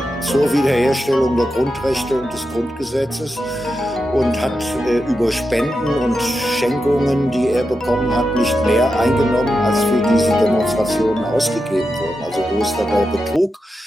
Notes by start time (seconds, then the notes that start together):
0.00 F1 F2 D5 F5 D6
0.27 A#3 G#4 C5 A#5 C6
0.41 A#4 A#5
0.56 F1 F2 G#4 G#5
0.82 A#3 G#4 A#5
1.10 D#2 C#5 A#5 C#6
1.37 A#3 G4 B4 A#5 B5
1.53 A#4 A#5
1.66 G#1 G#2 G#4 G#5 B5
1.93 B3 D#4 F#4 G#4 F#5 G#5
2.09 E4 E5
2.22 D#2 D#4 D#5 A#5
2.51 A#3 D#4 G4 G5
2.80 A#1 A#2 A#4
3.08 A#3 D#4 G4 G#4 G5
3.23 G4
3.36 G#1 G#3 B3 D#4 B4 B5
3.64 A#3 B3 A#4 D#5 G#5 A#5
3.79 G#3 G#4 G#5
3.93 D#2 F#3 F#4 F#5
4.21 G#3 B3 G#4 D#5 G#5
4.48 B1 D#3 B3 D#4 D#5
4.77 B3 D#5 G#5
5.04 B1 C#4
5.31 B3 D#4 D#5 G#5
5.59 B1 B3 D#4 D#5 D#6
5.72 B3 B4 B5
5.87 B3 C#4 C#5 D#5 F#5 C#6
6.01 B3 B4 B5
6.15 F#1 A#3 A#4 A#5
6.41 B3 B4 D#5 F#5 B5
6.69 D#2 F#3 B3 F#4 F#5
6.98 B3 D#5 F#5
7.26 D#2 D#4
7.52 B3 C#4 D#5 F#5
7.80 G#1 G#3 B3 D#4 B4 B5
8.08 G#3 C#4 D#5 G#5
8.35 D#2 C#4 D#4 C#5 C#6
8.63 G#3 B3 B4 D#5 G#5 B5
8.90 G#1 A#3 D4 F4 A#4 A#5
9.18 A#3 D4 D5 F5
9.46 G#1 G#3 F4 G#4 G#5
9.74 A#3 D#4 D5 F5
10.03 F#1 A#3 D#4 A#4 A#5
10.30 G#3 A#3 G#4 D#5 F#5 G#5
10.46 F#3 F#4 F#5
10.59 G#1 F3 B3 F4 F5
10.88 D#3 B3 D#4 D#5 F5
11.15 A#1 D3 A#3 D4 F4 D5
11.46 A#3 D5 F5
11.76 F1 B5
12.04 A#3 D5 A#5
12.20 G#5
12.32 D#2 F#3 D#4 A#4 F#5
12.46 F#4 D#5
12.60 G#3 D#4 A#4 F#5 G#5
12.74 A#3 F#4 D#5 A#5
12.88 G#3 D#4 A#4 F#5 G#5
13.03 F#4 D#5
13.17 F#3 D#4 A#4 F#5
13.32 F#4 D#5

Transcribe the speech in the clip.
zur Wiederherstellung der Grundrechte und des Grundgesetzes und hat äh, über Spenden und Schenkungen, die er bekommen hat, nicht mehr eingenommen, als für diese Demonstrationen ausgegeben wurden. Also wo ist da der Betrug?